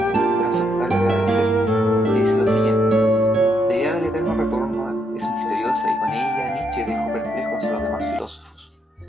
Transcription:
Already playing: nylon-string guitar A#2 A#3 G5, flute G4
0.14 nylon-string guitar A#3 D4 A5, flute F4
0.54 nylon-string guitar F3
0.90 nylon-string guitar G2 G5, flute A#4
1.09 nylon-string guitar E5
1.27 nylon-string guitar A#3 E4 F5
1.67 nylon-string guitar A2, flute A4
2.05 nylon-string guitar A3 D4 E5, flute G4
2.46 nylon-string guitar A2 D5, flute A4
2.91 nylon-string guitar A3 E4 C#5
3.34 nylon-string guitar D3 C#5, flute F4
3.81 nylon-string guitar D4
4.25 nylon-string guitar A3 F4 D5
4.73 nylon-string guitar A3
5.20 nylon-string guitar A3 F4, flute A5
5.65 nylon-string guitar D4
6.07 nylon-string guitar D3, flute G5
6.48 nylon-string guitar D4, flute F5
6.69 flute G5
6.87 nylon-string guitar A3 F4, flute F5
7.08 flute D5
7.25 nylon-string guitar A3, flute E5
7.62 nylon-string guitar A3 F4, flute D5
7.99 nylon-string guitar D4, flute F5

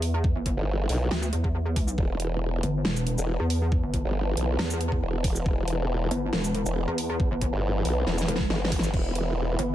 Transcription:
Already playing: wobble bass E2, supersaw synth E3 B3 B4 E5
0.02 open hi-hat
0.24 kick
0.36 wobble bass G1
0.46 kick, closed hi-hat
0.57 wobble bass G1
0.89 wobble bass B1, open hi-hat
1.11 wobble bass D2, snare
1.23 closed hi-hat, shaker
1.33 wobble bass E2, closed hi-hat
1.44 kick
1.76 kick, open hi-hat
1.88 shaker
1.98 wobble bass E1, supersaw synth A5, kick
2.20 closed hi-hat
2.63 wobble bass G1, closed hi-hat
2.85 wobble bass E1, snare
2.96 closed hi-hat, shaker
3.07 closed hi-hat
3.18 wobble bass E1, shaker
3.40 wobble bass E2
3.50 open hi-hat
3.72 kick
3.83 wobble bass G1
3.94 kick, closed hi-hat
4.05 wobble bass G1
4.37 wobble bass B1, closed hi-hat
4.59 wobble bass E2, snare
4.70 closed hi-hat, shaker
4.81 closed hi-hat
4.92 kick
5.02 wobble bass E1
5.24 kick, open hi-hat
5.36 shaker
5.46 wobble bass E1, kick
5.68 closed hi-hat
6.11 wobble bass G1, closed hi-hat
6.33 wobble bass E1, snare
6.44 closed hi-hat, shaker
6.55 closed hi-hat
6.66 wobble bass E1, shaker
6.88 wobble bass E2
6.98 open hi-hat
7.20 kick
7.31 wobble bass G1
7.41 kick, closed hi-hat
7.53 wobble bass G1
7.85 wobble bass B1, open hi-hat
8.07 wobble bass E1, snare
8.18 snare, closed hi-hat, shaker
8.28 wobble bass E1, closed hi-hat
8.36 snare
8.40 kick
8.50 wobble bass G1, snare
8.65 snare
8.72 kick, open hi-hat
8.79 snare
8.83 shaker
8.94 wobble bass E1, supersaw synth E5, kick, crash
9.15 closed hi-hat
9.59 wobble bass G1, closed hi-hat

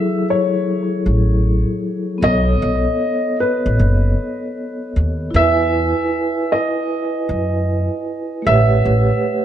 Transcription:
Already playing: vibraphone F#3 E4 G#4 A4, upright piano E5
0.30 upright piano C#5
1.06 upright bass A1
2.18 vibraphone B3 A4
2.22 upright bass B1, vibraphone C#5, upright piano D#5
2.28 vibraphone D#5
2.62 upright bass B1
3.40 upright piano B4
3.66 upright bass A1
3.79 upright bass F#1
4.96 upright bass D#2
5.31 upright bass E2, vibraphone E4 B4
5.36 upright piano E5
5.40 vibraphone G#5
6.52 upright piano D#5
7.29 upright bass F#2
8.42 vibraphone A3 G4
8.47 upright bass A1, vibraphone B4 C#5, upright piano E5
8.52 vibraphone F#5
8.85 upright bass A1

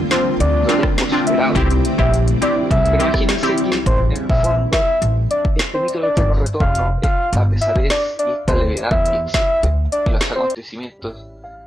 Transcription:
Already playing: ambient pad D3 A3 C4 F4
0.11 synth pluck C4 D4 F4, soft synth lead C5, snare, closed hi-hat
0.40 upright bass D2, soft synth lead D5, closed hi-hat
0.69 synth pluck C4 D4 F4, snare, closed hi-hat
0.83 kick, cross-stick
0.98 snare, closed hi-hat
1.12 synth pluck C4 D4 F4
1.27 soft synth lead E5, closed hi-hat
1.55 upright bass C2, ambient pad G3 E4, synth pluck C4 E4 G4, kick, closed hi-hat
1.70 closed hi-hat
1.85 closed hi-hat
1.98 upright bass A#1, synth pluck C4 E4 G4, soft synth lead E5, kick
2.14 closed hi-hat
2.28 closed hi-hat
2.42 synth pluck C4 E4 G4, soft synth lead D5, closed hi-hat
2.71 upright bass C2, soft synth lead E5, kick, closed hi-hat
2.85 closed hi-hat
2.99 synth pluck C4 E4 G4, closed hi-hat
3.14 kick, cross-stick
3.29 snare, closed hi-hat
3.43 synth pluck C4 E4 G4, closed hi-hat
3.58 closed hi-hat
3.72 snare
3.86 upright bass A1, soft synth lead C5, kick, closed hi-hat
4.16 closed hi-hat
4.30 upright bass A#1, soft synth lead E5, kick
4.44 closed hi-hat
4.73 soft synth lead E5, kick, snare, closed hi-hat
5.02 upright bass A1, closed hi-hat
5.31 soft synth lead D5, closed hi-hat
5.45 kick
5.59 snare, closed hi-hat
5.74 soft synth lead C5
5.88 closed hi-hat
6.03 soft synth lead D5
6.17 upright bass G1, soft synth lead D5, kick, closed hi-hat
6.46 closed hi-hat
6.60 upright bass F1, soft synth lead F5, kick
6.75 closed hi-hat
7.03 soft synth lead F5, kick, closed hi-hat
7.33 upright bass G1, closed hi-hat
7.61 soft synth lead E5, closed hi-hat
7.76 kick
7.90 soft synth lead D5, snare, closed hi-hat
8.19 soft synth lead D5, closed hi-hat
8.48 upright bass D2, soft synth lead C5, kick, closed hi-hat
8.77 closed hi-hat
8.91 upright bass E2, soft synth lead E5, kick
9.06 closed hi-hat
9.34 soft synth lead E5, kick, snare, closed hi-hat
9.63 upright bass D2, closed hi-hat
9.92 soft synth lead D5, closed hi-hat
10.06 kick
10.21 snare, closed hi-hat
10.35 soft synth lead C5
10.50 closed hi-hat

